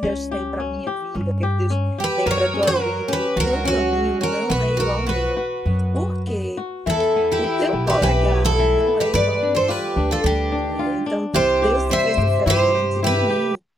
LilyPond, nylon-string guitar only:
\new Staff \with { instrumentName = "Nylon-string guitar" } { \time 4/4 \key fis \phrygian \tempo 4 = 107 cis'8 g'8 cis'8 g'8 cis'8 g'8 cis'8 g'8 | fis8 cis'8 fis8 cis'8 fis8 cis'8 fis8 cis'8 | b8 fis'8 b8 fis'8 b8 fis'8 b8 fis'8 | \key e \minor e8 b8 e8 b8 e8 b8 e8 b8 |
g8 d'8 f'8 d'8 g8 d'8 f'8 d'8 | c8 g'8 g8 g'8 e'8 g'8 e'8 g'8 | }